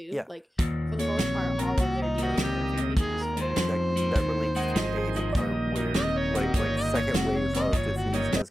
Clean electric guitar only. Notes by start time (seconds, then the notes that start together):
0.59 D#2 A#2
0.99 D#2 A#2
1.18 D#2 C3
1.59 D#2 C3
1.78 D#2 A#2
2.18 D#2 A#2
2.37 D#2 C3
2.77 D#2 C3
2.97 G#2 D#3
3.37 G#2 D#3
3.56 G#2 F3
3.96 G#2 F3
4.15 G#2 D#3
4.55 G#2 D#3
4.74 G#2 F3
5.15 G#2 F3
5.34 D#2 A#2
5.76 D#2 A#2
5.94 D#2 C3
6.35 D#2 C3
6.55 D#2 A#2
6.94 D#2 A#2
7.13 D#2 C3
7.53 D#2 C3
7.72 D#2 A#2
8.13 D#2 A#2
8.32 D#2 C3